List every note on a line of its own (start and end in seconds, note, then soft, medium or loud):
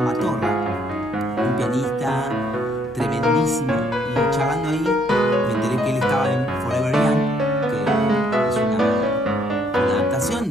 0.00 0.19 B2 medium
0.00 0.25 D#4 medium
0.00 0.25 F#4 medium
0.19 0.42 A2 medium
0.42 0.65 G#2 medium
0.42 0.72 F4 medium
0.42 1.34 G#4 medium
0.66 0.95 F#2 medium
0.89 1.19 D#4 medium
1.13 1.36 G#2 medium
1.37 1.60 A2 medium
1.37 1.66 C#4 medium
1.37 3.19 F#4 medium
1.61 1.89 B2 medium
1.83 3.19 B3 medium
2.07 2.29 C#3 medium
2.30 2.53 A2 medium
2.53 2.82 B2 medium
3.00 3.22 C#3 medium
3.23 3.52 D#3 medium
3.23 5.05 A#3 medium
3.23 3.52 A#4 medium
3.69 3.98 A#2 medium
3.69 3.92 C#5 medium
3.92 4.15 B4 medium
4.16 4.45 C#3 medium
4.16 4.39 A#4 medium
4.39 4.68 G#4 medium
4.63 4.92 D#3 medium
4.86 5.08 A#4 medium
5.09 5.38 B2 medium
5.09 6.89 G#3 medium
5.09 5.32 B4 loud
5.32 5.61 C#5 medium
5.54 5.83 A2 medium
5.78 6.00 D#5 medium
6.01 6.30 G#2 medium
6.01 6.23 B4 medium
6.25 6.53 C#5 medium
6.48 6.76 F#2 medium
6.71 6.93 D#5 medium
6.93 7.83 D3 medium
6.93 7.22 A3 loud
6.93 7.83 D5 medium
7.40 7.62 C#4 medium
7.62 7.85 B3 medium
7.86 8.15 C#3 medium
7.86 8.08 A3 medium
7.86 8.15 F#5 medium
8.09 8.38 G#3 medium
8.32 8.61 B2 medium
8.32 8.61 E5 medium
8.56 8.78 A3 medium
8.79 9.08 A2 medium
8.79 9.01 B3 medium
8.79 9.70 D5 medium
9.03 9.32 C#4 medium
9.26 9.55 G#2 medium
9.50 9.72 D4 medium
9.74 10.03 F#2 medium
9.74 9.96 B3 medium
9.74 10.44 B4 medium
9.98 10.27 C#4 medium
10.22 10.44 E2 medium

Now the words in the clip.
Matorra un pianista tremendísimo y charlando ahí eh, me enteré que él estaba en Forever Young, que es una, una adaptación